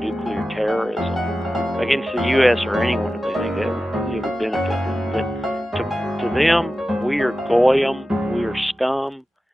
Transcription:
upright piano
Already playing: D#1 D#2 D#5 F#5
0.09 G#3 C4 G#4
0.26 F5 G#5
0.36 G#1 G#2
0.68 G#3 C4 G#4 D#5 F#5
0.97 F1 F2 C#5 F5
1.16 D#5 F#5
1.27 G#3 C#4 G#4
1.45 C#5 F5
1.55 F1 F2 C#5 F5
1.74 A#4 C#5
1.87 G#3 C#4 G#4
2.06 C5 D#5
2.17 F1 F2 C#5 F5
2.33 C5 D#5
2.46 G#3 C#4 G#4
2.74 F1 F2 G#4 C#5
2.92 C5 D#5
3.04 G#3 C#4 G#4
3.23 A#4 C#5
3.34 F#1 F#2 A#4 D#5
3.64 A#3 C#4 F#4 A#4 C#5
3.93 C#2 C#3 C5 D#5
4.23 A#3 C#4 F#4 C#5 F5
4.53 F#1 F#2 C#5 F#5
4.70 F5 G#5
4.84 A3 C#4 F#4
5.14 C#2 C#3 C#5 F#5
5.43 A3 C#4 F#4 C#5 F5
5.73 G#1 G#2 G#4 D#5
5.91 F5 G#5
6.03 G#3 C#4 F#4
6.19 D#5 F#5
6.31 D#1 D#2
6.48 C5 D#5
6.60 G#3 C#4 F#4
6.78 A#4 C#5
6.88 G#1 G#2 G#4 C5
7.19 G#3 C4 F#4 C5 D#5
7.38 C#5 F5
7.50 D#1 D#2 C5 D#5
7.81 G#3 C4 F#4
8.10 C#2 G#2 F3 G#3 C#4 F4 C#5

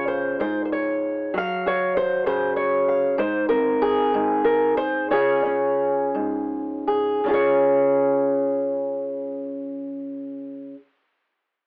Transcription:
steel-string acoustic guitar
Already playing: C#3 F4 F5
0.08 C5
0.40 G#2 C5
0.65 C5
0.72 C#5
1.34 F#3 F5
1.66 F#4 C#5
1.97 C5
2.26 C#3 C5
2.56 C#5
2.88 F5
3.18 G#2 C5
3.49 C4 A#4
3.82 G#4
4.14 G#2
4.44 A#4
4.77 C5
5.11 C#3 C#4 F4 G#4 C#5
5.45 C#4
6.15 G#2
6.87 G#4
7.24 C#3 C#4 F4
7.30 G#4 C#5

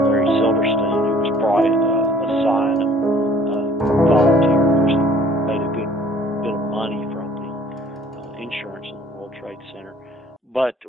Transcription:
grand piano
Already playing: C#2 G#2 G#3 C#4 C#5 C#6
0.27 E4
0.92 G#4
1.57 E4
2.28 C#4
3.03 G#3
3.80 C#2
3.89 G#2
3.98 E3
4.07 G#3
4.16 C#4
4.26 E4

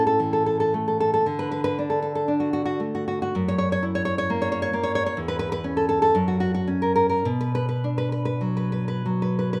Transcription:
nylon-string guitar
Already playing: A2 C#4
0.07 A4
0.20 E3
0.33 A4
0.46 A4
0.60 A4
0.74 A3
0.88 A4
1.00 A4
1.14 A4
1.26 D3
1.39 B4
1.51 B4
1.64 B4
1.79 D4
1.90 A4
2.02 A4
2.15 A4
2.28 D4
2.40 F#4
2.53 F#4
2.66 F#4
2.80 A3
2.95 F#4
3.08 F#4
3.22 F#4
3.35 F#2
3.48 C#5
3.58 C#5
3.72 C#5
3.83 E4
3.95 C#5
4.05 C#5
4.18 C#5
4.30 A#3
4.42 C#5
4.52 C#5
4.62 C#5
4.73 A#3
4.83 C#5
4.95 C#5
5.06 C#5
5.17 E2
5.28 B4
5.39 B4
5.52 B4
5.64 C#4
5.77 A4
5.89 A4
6.02 A4
6.15 F#2
6.28 F#4
6.40 F#4
6.54 F#4
6.68 C#4
6.82 A#4
6.96 A#4
7.09 A#4
7.25 B2
7.41 B4
7.55 B4
7.69 B4
7.84 D4
7.98 B4
8.12 B4
8.25 B4
8.41 F#3
8.57 B4
8.72 B4
8.88 B4
9.06 F#3
9.22 B4
9.39 B4
9.53 B4

